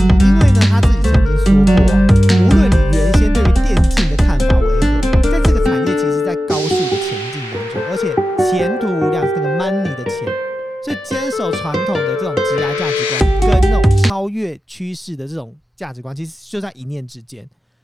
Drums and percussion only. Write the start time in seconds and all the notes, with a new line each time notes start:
0.10 kick
0.20 closed hi-hat
0.41 kick, closed hi-hat
0.48 closed hi-hat
0.55 closed hi-hat
0.61 finger snap, snare, closed hi-hat
0.83 kick, closed hi-hat
1.04 closed hi-hat
1.14 kick
1.46 closed hi-hat
1.67 closed hi-hat
1.77 kick
1.88 closed hi-hat
2.09 kick, closed hi-hat
2.16 closed hi-hat
2.23 closed hi-hat
2.29 finger snap, snare, closed hi-hat
2.51 kick, closed hi-hat
2.72 kick, closed hi-hat
2.93 open hi-hat
3.14 kick, closed hi-hat
3.35 closed hi-hat
3.45 kick
3.56 closed hi-hat
3.77 kick, closed hi-hat
3.84 closed hi-hat
3.91 closed hi-hat
3.97 finger snap, snare, closed hi-hat
4.19 kick, closed hi-hat
4.40 closed hi-hat
4.50 kick
4.82 closed hi-hat
5.03 closed hi-hat
5.13 kick
5.23 closed hi-hat
5.45 kick, closed hi-hat
13.21 kick, closed hi-hat
13.42 closed hi-hat
13.52 kick
13.63 closed hi-hat
13.84 kick, closed hi-hat
13.91 closed hi-hat
13.98 closed hi-hat
14.04 finger snap, snare, closed hi-hat